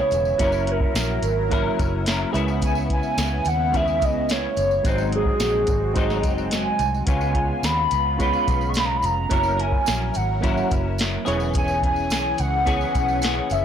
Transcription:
Already playing: analog synth pad C#3 B3 E4, clean electric guitar C#3 B3 E4 G#4, reed electric piano G#3 B3 C#4 E4 B4, soft synth lead C#5
0.11 fingered electric bass E1, closed hi-hat, tambourine
0.25 tambourine
0.38 fingered electric bass F#1, clean electric guitar F#3 C#4 E4, reed electric piano F#3 A#3 C#4 E4 A#4, analog synth pad F#3 E4 A#4, kick, closed hi-hat, tambourine
0.42 clean electric guitar A#4, soft synth lead C#5
0.52 tambourine
0.67 closed hi-hat
0.71 soft synth lead A#4
0.80 kick
0.95 fingered electric bass A#1, snare, closed hi-hat, tambourine
1.22 fingered electric bass G#1, closed hi-hat, tambourine
1.49 reed electric piano F#3 A#3 C#4 E4 A#4, clean electric guitar F#3 C#4 E4 A#4, kick, closed hi-hat, tambourine
1.79 fingered electric bass F#1, kick, closed hi-hat, tambourine
2.06 clean electric guitar F#3 C#4 E4 A#4, snare, closed hi-hat, tambourine
2.33 fingered electric bass C#2, analog synth pad C#3 B3, reed electric piano G#3 B3 C#4 E4 B4, clean electric guitar B3 E4 G#4, closed hi-hat, tambourine
2.37 clean electric guitar C#3
2.48 tambourine
2.62 soft synth lead G#5, kick, closed hi-hat, tambourine
2.75 tambourine
2.90 soft synth lead G#5, kick, closed hi-hat
3.03 tambourine
3.18 fingered electric bass C#2, snare, closed hi-hat, tambourine
3.45 fingered electric bass D#2, soft synth lead F#5, closed hi-hat, tambourine
3.72 clean electric guitar C#3 B3 E4, reed electric piano G#3 B3 C#4 E4 B4, kick, closed hi-hat, tambourine
3.76 clean electric guitar G#4, soft synth lead E5
3.88 tambourine
4.02 fingered electric bass C#2, soft synth lead D#5, kick, closed hi-hat, tambourine
4.29 soft synth lead C#5, snare, closed hi-hat, tambourine
4.56 fingered electric bass F#1, closed hi-hat, tambourine
4.71 tambourine
4.83 fingered electric bass G#1, clean electric guitar G#2 F#3 C4, reed electric piano G#3 C4 D#4 F#4 C5, analog synth pad G#3 C4 F#4, kick, closed hi-hat, tambourine
4.87 clean electric guitar D#4, soft synth lead C5
4.98 tambourine
5.12 soft synth lead G#4, closed hi-hat
5.25 kick
5.40 fingered electric bass A#1, snare, closed hi-hat, tambourine
5.67 fingered electric bass G#1, kick, closed hi-hat, tambourine
5.94 clean electric guitar G#2 F#3 C4 D#4, reed electric piano G#3 C4 D#4 F#4 C5, kick, closed hi-hat, tambourine
6.10 snare, tambourine
6.23 fingered electric bass F#1, kick, closed hi-hat, tambourine
6.38 tambourine
6.51 soft synth lead G#5, snare, closed hi-hat, tambourine
6.79 fingered electric bass C2, closed hi-hat, tambourine
6.94 tambourine
7.06 fingered electric bass C#2, clean electric guitar C#3 G#3 B3 F4, analog synth pad C#3 B3 F4, reed electric piano B3 C#4 F4 G#4 C#5, soft synth lead G#5, kick, closed hi-hat, tambourine
7.21 tambourine
7.35 clean electric guitar G#3 B3 F4, kick, closed hi-hat
7.63 fingered electric bass D#2, soft synth lead B5, snare, closed hi-hat, tambourine
7.91 fingered electric bass C#2, closed hi-hat, tambourine
8.17 clean electric guitar C#3 G#3 B3, reed electric piano B3 C#4 F4 G#4 C#5, soft synth lead B5, kick, closed hi-hat, tambourine
8.22 clean electric guitar F4
8.33 tambourine
8.47 fingered electric bass B1, kick, closed hi-hat, tambourine
8.61 tambourine
8.69 soft synth lead C#6
8.74 soft synth lead B5, snare, closed hi-hat, tambourine
8.85 soft synth lead A#5
8.96 soft synth lead B5
9.02 fingered electric bass F1, soft synth lead A#5, closed hi-hat, tambourine
9.29 fingered electric bass F#1, clean electric guitar F#3 C#4 E4 A#4, analog synth pad F#3 E4 A#4, reed electric piano A#3 C#4 E4 F#4 C#5, kick, closed hi-hat, tambourine
9.43 tambourine
9.57 clean electric guitar C#4 E4 A#4, soft synth lead G#5, closed hi-hat
9.72 kick
9.86 fingered electric bass A#1, snare, closed hi-hat, tambourine
10.14 fingered electric bass G#1, soft synth lead F#5, closed hi-hat, tambourine
10.41 clean electric guitar F#3 C#4 E4 A#4, reed electric piano A#3 C#4 E4 F#4 C#5, kick, closed hi-hat, tambourine
10.57 tambourine
10.71 fingered electric bass F#1, kick, closed hi-hat, tambourine
10.98 snare, closed hi-hat, tambourine
11.25 fingered electric bass E1, analog synth pad E3 C#4 G#4, reed electric piano B3 C#4 E4 G#4 C#5, clean electric guitar B3 C#4 G#4, closed hi-hat, tambourine
11.29 clean electric guitar E3
11.40 tambourine
11.54 soft synth lead G#5, kick, closed hi-hat, tambourine
11.68 tambourine
11.83 soft synth lead G#5, kick, closed hi-hat
11.96 tambourine
12.10 fingered electric bass B1, snare, closed hi-hat, tambourine
12.38 fingered electric bass C#2, soft synth lead F#5, closed hi-hat, tambourine
12.65 clean electric guitar E3 B3 C#4 G#4, reed electric piano B3 C#4 E4 G#4 C#5, kick, closed hi-hat, tambourine
12.81 tambourine
12.95 fingered electric bass B1, kick, closed hi-hat, tambourine
13.08 tambourine
13.21 clean electric guitar E3 B3 C#4 G#4, snare, closed hi-hat, tambourine
13.50 fingered electric bass F#1, soft synth lead E5, closed hi-hat, tambourine

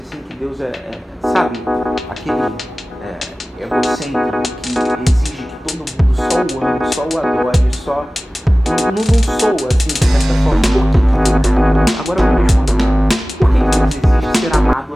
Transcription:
0.12 closed hi-hat
0.31 closed hi-hat
0.74 closed hi-hat
0.93 closed hi-hat
1.23 tonewheel organ B3 D#4 F#4 G#4
1.36 closed hi-hat
1.55 closed hi-hat
1.67 tonewheel organ B3 D#4 F#4 G#4
1.85 tonewheel organ B3 D#4 F#4 G#4
1.98 closed hi-hat
2.16 closed hi-hat
2.29 tonewheel organ B3 D#4 F#4 G#4
2.59 closed hi-hat
2.78 closed hi-hat
3.21 closed hi-hat
3.40 closed hi-hat
3.71 tonewheel organ B3 D#4 F#4 G#4
3.83 closed hi-hat
4.02 closed hi-hat
4.14 tonewheel organ B3 D#4 F#4 G#4
4.33 tonewheel organ B3 D#4 F#4 G#4
4.45 closed hi-hat
4.64 closed hi-hat
4.67 closed hi-hat
4.70 closed hi-hat
4.73 tonewheel organ D#4, closed hi-hat
4.76 tonewheel organ B3 F#4 G#4, closed hi-hat
4.81 closed hi-hat
4.85 closed hi-hat
4.90 closed hi-hat
5.07 kick, closed hi-hat
5.25 closed hi-hat
5.68 closed hi-hat
5.87 closed hi-hat
5.99 kick
6.18 tonewheel organ B3 D#4 F#4 G#4
6.30 closed hi-hat
6.49 closed hi-hat
6.61 tonewheel organ B3 D#4 F#4 G#4
6.81 tonewheel organ B3 D#4 F#4 G#4
6.92 closed hi-hat
7.11 closed hi-hat
7.23 tonewheel organ B3 D#4 F#4 G#4
7.54 kick, closed hi-hat
7.73 closed hi-hat
8.16 closed hi-hat
8.35 closed hi-hat
8.47 kick
8.66 tonewheel organ B3 D#4 F#4 G#4, closed hi-hat
8.78 closed hi-hat
8.97 closed hi-hat
9.00 closed hi-hat
9.03 closed hi-hat
9.06 kick, closed hi-hat
9.09 closed hi-hat
9.14 closed hi-hat
9.18 closed hi-hat
9.23 closed hi-hat
9.28 tonewheel organ B3 D#4 F#4 G#4
9.39 closed hi-hat
9.58 closed hi-hat
9.70 kick, closed hi-hat
9.80 closed hi-hat
9.89 closed hi-hat
9.95 closed hi-hat
10.02 analog synth bass G#1, kick, closed hi-hat, crash
10.20 closed hi-hat
10.52 analog synth bass F#1
10.64 analog synth bass G#1, snare, closed hi-hat
10.94 analog synth bass G#1, kick
11.13 tonewheel organ B3 D#4 F#4 G#4
11.25 closed hi-hat
11.44 analog synth bass G#1, closed hi-hat
11.56 tonewheel organ B3 D#4 F#4 G#4
11.75 tonewheel organ B3 D#4 F#4 G#4
11.87 snare, closed hi-hat
12.06 closed hi-hat
12.18 analog synth bass G#1, tonewheel organ B3 D#4 F#4 G#4, snare
12.37 analog synth bass G#1
12.49 kick, closed hi-hat
12.68 analog synth bass G#1, closed hi-hat
12.80 snare
13.11 snare, closed hi-hat
13.29 closed hi-hat
13.42 analog synth bass G#1, kick
13.61 tonewheel organ B3 D#4 F#4 G#4
13.72 closed hi-hat
13.91 closed hi-hat
14.04 tonewheel organ B3 D#4 F#4 G#4, kick
14.22 tonewheel organ B3 D#4 F#4 G#4
14.35 snare, closed hi-hat
14.53 analog synth bass G#1, closed hi-hat
14.65 tonewheel organ B3 D#4 F#4 G#4

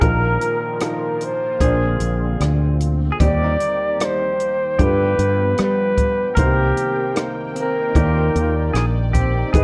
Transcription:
0.01 fretless electric bass A#1, felt piano A#1 A#2 F3 D#4 A#4, analog synth pad D#3 F3 A#3 F4, pedal steel guitar A#4, flugelhorn A#4, kick, closed hi-hat
0.41 closed hi-hat
0.80 felt piano F3 D#4 A#4, cross-stick, closed hi-hat
0.85 flugelhorn A#4
1.21 closed hi-hat
1.25 flugelhorn C5
1.60 fretless electric bass A#1, felt piano A#1 A#2 A#3 D4 C5, analog synth pad D3 C4, pedal steel guitar G#4, kick, closed hi-hat
2.00 fretless electric bass A#1, closed hi-hat
2.40 fretless electric bass D2, cross-stick, closed hi-hat
2.80 closed hi-hat
3.12 pedal steel guitar G#4
3.20 fretless electric bass D#2, felt piano D#2 D#3 G3 D#4 D5, analog synth pad D#3 A#3 G5, clean electric guitar C4, pedal steel guitar G4, flugelhorn D5, kick, closed hi-hat
3.44 clean electric guitar D#4
3.60 closed hi-hat
3.99 felt piano G3 D#4 D5, cross-stick, closed hi-hat
4.05 flugelhorn C5
4.40 closed hi-hat
4.78 felt piano G1 G2 G3 F4 B4, fretless electric bass G2, analog synth pad F3 B3, pedal steel guitar G4, kick, closed hi-hat
4.84 flugelhorn B4
5.19 fretless electric bass G2, closed hi-hat
5.58 fretless electric bass G3, cross-stick, closed hi-hat
5.63 flugelhorn B4
5.97 kick, closed hi-hat
6.35 fretless electric bass C2, felt piano C2 C3 A#3 D#4 C5, analog synth pad D#3 A#3 C4, pedal steel guitar A#4, kick, closed hi-hat
6.42 flugelhorn G4
6.77 closed hi-hat
7.15 felt piano A#3 D#4 C5, cross-stick, closed hi-hat
7.56 clean electric guitar C4, closed hi-hat
7.60 flugelhorn A#4
7.80 clean electric guitar D#4
7.94 fretless electric bass D#2, felt piano D#2 D#3 A#3 D#4 D5, pedal steel guitar G4, analog synth pad D5, kick, closed hi-hat
8.06 clean electric guitar F4
8.35 fretless electric bass D#2, closed hi-hat
8.73 fretless electric bass A#1, pedal steel guitar G#4, cross-stick, closed hi-hat
9.13 clean electric guitar C4, pedal steel guitar G4, kick, closed hi-hat
9.39 clean electric guitar D#4
9.53 felt piano G#1 G#2 G#3 D#4 B4, fretless electric bass G#1, analog synth pad G#3 G#4 B4, pedal steel guitar G#4, kick, closed hi-hat
9.58 flugelhorn D#5

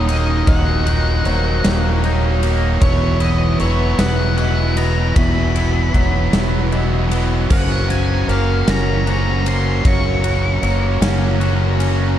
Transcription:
Already playing: fingered electric bass D#1, distorted electric guitar D#3 F#3 A#3 D#4, clean electric guitar F#3, analog synth pad C#4 D#4 F#4, vibraphone C#5
0.08 clean electric guitar A#3, lead electric guitar D#5, ride
0.46 fingered electric bass D#1, distorted electric guitar D#2 A#2 D#3 F#3 A#3 D#4, analog synth pad A#4, vibraphone D#5, lead electric guitar F#5, kick, ride
0.85 distorted electric guitar D#3 F#3 A#3 D#4, ride
1.24 fingered electric bass D#1, distorted electric guitar D#3 F#3 A#3 D#4, vibraphone C5, ride
1.63 fingered electric bass D#1, distorted electric guitar D#2 A#2 D#3 F#3 A#3 D#4, snare, ride
2.02 distorted electric guitar D#3 F#3 A#3 D#4, vibraphone C#5, ride
2.43 clean electric guitar A#3, ride
2.81 fingered electric bass E1, distorted electric guitar E2 B2 E3 F#3 B3 E4, analog synth pad E4 B4, lead electric guitar C#5, vibraphone C#5, kick, ride
3.20 distorted electric guitar E3 F#3 B3 E4, lead electric guitar D#5, ride
3.59 fingered electric bass E1, distorted electric guitar E3 F#3 B3 E4, vibraphone B4, lead electric guitar C#5, ride
3.98 fingered electric bass E1, distorted electric guitar E2 B2 E3 F#3 B3 E4, lead electric guitar F#5, snare, ride
4.37 distorted electric guitar E3 F#3 B3 E4, vibraphone D#5, lead electric guitar F#5, ride
4.77 clean electric guitar B3, lead electric guitar A#5, ride
5.15 fingered electric bass E1, distorted electric guitar E2 B2 E3 F#3 B3 E4, vibraphone E5, lead electric guitar B5, kick, ride
5.54 distorted electric guitar E3 F#3 B3 E4, ride
5.93 fingered electric bass E1, distorted electric guitar E3 F#3 B3 E4, vibraphone C#5, kick, ride
6.33 fingered electric bass E1, distorted electric guitar E2 B2 E3 F#3 B3 E4, snare, ride
6.72 distorted electric guitar E3 F#3 B3 E4, vibraphone D#5, ride
7.11 clean electric guitar B3, ride
7.50 fingered electric bass F#1, distorted electric guitar F#2 C#3 F#3 A#3 C#4 F#4, analog synth pad F#4 A#5, vibraphone C5, lead electric guitar F#5, kick, crash
7.89 distorted electric guitar F#3 A#3 C#4 F#4, lead electric guitar G#5, ride
8.28 fingered electric bass F#1, distorted electric guitar F#3 A#3 C#4 F#4, vibraphone A#4, lead electric guitar F5, ride
8.67 fingered electric bass F#1, distorted electric guitar F#2 C#3 F#3 A#3 C#4 F#4, lead electric guitar A#5, snare, ride
9.06 distorted electric guitar F#3 A#3 C#4 F#4, vibraphone C5, ride
9.10 lead electric guitar A#5
9.46 clean electric guitar C#4, lead electric guitar C6, ride
9.84 fingered electric bass F#1, distorted electric guitar F#2 C#3 F#3 A#3 C#4 F#4, vibraphone C#5, lead electric guitar C#6, kick, ride
10.24 distorted electric guitar F#3 A#3 C#4 F#4, ride
10.63 fingered electric bass F#1, distorted electric guitar F#3 A#3 C#4 F#4, vibraphone C#5, ride
11.01 fingered electric bass F#1, distorted electric guitar F#2 C#3 F#3 A#3 C#4 F#4, snare, ride
11.41 distorted electric guitar F#3 A#3 C#4 F#4, vibraphone C#5, ride
11.80 clean electric guitar C#4, ride

